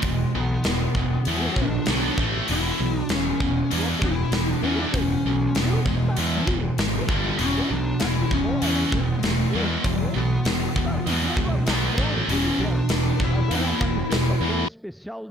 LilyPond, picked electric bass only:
\new Staff \with { instrumentName = "Picked electric bass" } { \clef bass \time 4/4 \key e \mixolydian \tempo 4 = 98 e,,8 b,,8 e,,8 e,,8 e,8 ais,,8 b,,8 a,,8 | e,,8 b,,8 e,,8 e,,8 e,8 e,,8 e,,8 e,8 | e,,8 b,,8 e,,8 e,,8 e,8 e,,8 gis,,8 g,,8 | e,,8 b,,8 e,,8 e,,8 e,8 e,,8 e,,8 e,8 |
e,,8 b,,8 e,,8 e,,8 e,8 cis,8 b,,8 a,,8 | e,,8 b,,8 e,,8 e,,8 e,8 e,,8 e,,8 e,8 | }